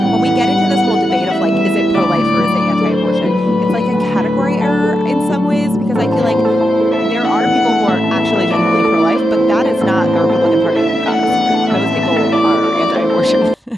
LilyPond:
<<
  \new Staff \with { instrumentName = "Synth pluck" } { \time 3/4 \key a \dorian \tempo 4 = 94 r2. | r2. | r2. | a'16 a''16 a''16 a'16 a''16 r16 a'16 r16 e''16 a'16 e''16 a''16 |
a'16 a''16 a''16 a'16 a''16 r16 a'16 r16 e''16 a'16 e''16 a''16 | a'16 a''16 a''16 a'16 a''16 r16 a'16 r16 e''16 a'16 e''16 a''16 | a'16 a''16 a''16 a'16 a''16 r16 a'16 r16 e''16 a'16 e''16 a''16 | }
  \new Staff \with { instrumentName = "Violin" } { \time 3/4 \key a \dorian fis''2 e''4 | d''4. c''8 b'4 | b'4 a'4. r8 | c''4. e''8 fis''4 |
e''4 d''4 c''4 | c''4. e''8 fis''4 | e''4 d''4 c''4 | }
  \new Staff \with { instrumentName = "Ambient pad" } { \time 3/4 \key a \dorian <g e' a'>2. | <fis d' a'>2.~ | <fis d' a'>2. | <a e' a'>2.~ |
<a e' a'>2. | <a e' a'>2.~ | <a e' a'>2. | }
  \new Staff \with { instrumentName = "Cello" } { \time 3/4 \key a \dorian r2. | r2. | r2. | r4 e'4 d'4 |
c'8 e'8 fis'8 e'8 e'8 d'8 | c'4 e'8 d'4. | c'4 e'8 fis'8 e'8 d'8 | }
  \new Staff \with { instrumentName = "Felt piano" } { \time 3/4 \key a \dorian \tuplet 3/2 { <a,, g>8 e,8 g8 e'8 a'8 e'8 g8 e,8 g8 } | \tuplet 3/2 { d,8 a,8 fis8 d'8 a'8 d'8 fis8 a,8 fis8 } | \tuplet 3/2 { d,8 a,8 fis8 d'8 a'8 d'8 fis8 a,8 fis8 } | \tuplet 3/2 { a,,8 e,8 a8 e'8 a'8 e'8 a8 e,8 a8 } |
\tuplet 3/2 { a,,8 e,8 a8 e'8 a'8 e'8 a8 e,8 a8 } | \tuplet 3/2 { a,,8 e,8 a8 e'8 a'8 e'8 a8 e,8 a8 } | \tuplet 3/2 { a,,8 e,8 a8 e'8 a'8 e'8 a8 e,8 a8 } | }
>>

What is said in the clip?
When we get into this whole debate of like, is it pro life or is it anti abortion? It's like a category error in some ways because I feel like there are people who are actually genuinely pro life, but that is not the Republican Party who got us here. Those people are anti abortion.